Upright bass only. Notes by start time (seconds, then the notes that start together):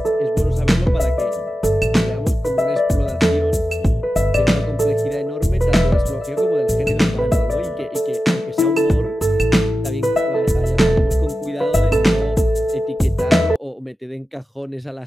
0.37 E1
1.00 C2
1.63 G1
1.82 A1
2.90 G1
3.08 E2
3.84 A1
4.16 G1
4.34 A1
5.43 E1
6.05 A1
6.69 A1
6.87 A1
8.90 A1
9.21 G1
9.39 A1
10.47 E1
11.11 C2
11.74 G1
11.92 A1
13.00 G1
13.19 E2